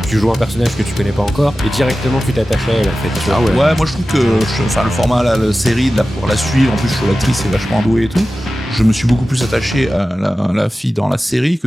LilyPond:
<<
  \new Staff \with { instrumentName = "Distorted electric guitar" } { \clef bass \time 4/4 \key c \minor \tempo 4 = 96 c,8 c,8 c,8 c,8 c,8 c,4 c,8 | c,8 des,8 ees,8 f,8 c,8 g,8 c,8 f,8 | c,8 c,8 c,8 c,8 ees,8 des,8 c,8 des,8 | <c, g, c>8 <c, g,>8 <c, g,>8 <c, g, c>8 <c, g,>8 <c, g,>8 <c, g,>8 <c, g,>8 | }
  \new Staff \with { instrumentName = "Overdriven electric guitar" } { \clef bass \time 4/4 \key c \minor c,8 c,8 c,8 c,8 c,8 c,4 c,8 | c,8 des,8 ees,8 f,8 c,8 g,8 c,8 f,8 | c,8 c,8 c,8 c,8 ees,8 des,8 c,8 des,8 | <c, g, c>8 <c, g,>8 <c, g,>8 <c, g, c>8 <c, g,>8 <c, g,>8 <c, g,>8 <c, g,>8 | }
  \new Staff \with { instrumentName = "Picked electric bass" } { \clef bass \time 4/4 \key c \minor c,,8 c,,8 c,,8 c,,8 c,,8 c,,4 c,,8 | c,,8 des,,8 ees,,8 f,,8 c,,8 g,,8 c,,8 f,,8 | c,,8 c,,8 c,,8 c,,8 ees,,8 des,,8 c,,8 des,,8 | c,,8 c,,8 c,,4 c,,4 c,,8 c,,8 | }
  \new DrumStaff \with { instrumentName = "Drums" } \drummode { \time 4/4 <bd cymr>8 cymr8 <cymr sn>8 cymr8 <bd cymr>8 <bd cymr>8 <cymr sn>8 cymr8 | <bd cymr>8 <bd cymr>8 <cymr sn>16 sn16 <bd cymr>8 <bd cymr>8 cymr8 <cymr sn>8 <bd cymr>8 | <bd cymr>8 cymr8 <cymr sn>8 cymr8 sn16 sn8 sn16 sn8 sn16 sn16 | <hho bd>4 <hho sn>4 <hho bd>8 bd8 <hho sn>4 | }
>>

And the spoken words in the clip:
Tu joues un personnage que tu connais pas encore et directement tu t'attaches à elle en fait. Tu vois. Ah ouais. Ouais, moi je trouve que, je- enfin le format, la, la série, de la pouvoir la suivre. En plus, je trouve l'actrice est vachement douée et tout. Je me suis beaucoup plus attaché à la, à la fille dans la série que